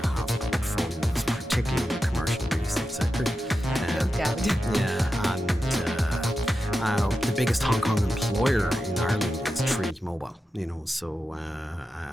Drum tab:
HH |xxoxxxoxxxoxxxox|xxoxxxoxxxoxxxox|xxoxxxoxxxoxxxox|xxoxxxoxxxoxxxox|
TB |xxxxxxxxxxxxxxxx|xxxxxxxxxxxxxxxx|xxxxxxxxxxxxxxxx|xxxxxxxxxxxxxxxx|
CP |----x-------x---|----x-------x---|----x-------x---|----x-------x---|
SD |------o--oo---oo|------o--oo---oo|------o--oo---oo|------o--oo---oo|
BD |o---o---o---o---|o---o---o---o---|o---o---o---o---|o---o---o---o---|

HH |xxoxxxoxxxoxxxox|
TB |xxxxxxxxxxxxxxxx|
CP |----x-------x---|
SD |------o--oo---oo|
BD |o---o-----------|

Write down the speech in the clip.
have portfolios, particularly in the commercial real estate sector. Uh, no doubt. yeah. And uh, uh, the biggest Hong Kong employer in Ireland is Three Mobile, you know, so uh,